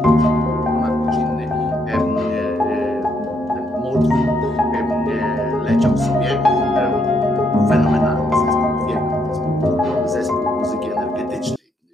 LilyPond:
<<
  \new Staff \with { instrumentName = "Upright piano" } { \time 3/4 \key f \minor \tempo 4 = 94 << { c'''8 r2 r8 | c'''8 r2 r8 | r16 bes''8 r2 r16 | r4 aes''8 r4. |
r4 c'''8 r4. | r4 c'''8 r4. | } \\ { \tuplet 3/2 { r8 ees''8 c''8 g''8 c''8 g''8 c''8 g''8 ees''8 } | \tuplet 3/2 { r8 ees''8 c''8 aes''8 c''8 aes''8 c''8 aes''8 ees''8 } | ees''8 ees''16 aes'16 aes''16 bes''16 ees''16 aes'16 bes''16 ees''16 aes'16 bes,16 | ees''16 f''16 ees''16 aes'8 f''16 ees''16 aes'16 f''16 ees''16 aes'16 aes,16 |
ees''16 g''16 ees''16 c''8 g''16 ees''16 c''16 g''16 ees''16 c''16 ees16 | ees''16 aes''16 ees''16 c''8 aes''16 ees''16 c''16 aes''16 ees''16 c''16 c16 | } >> }
  \new Staff \with { instrumentName = "Upright piano" } { \clef bass \time 3/4 \key f \minor ees,2. | f,2. | ees,2. | des,2. |
ees,2. | f,2. | }
>>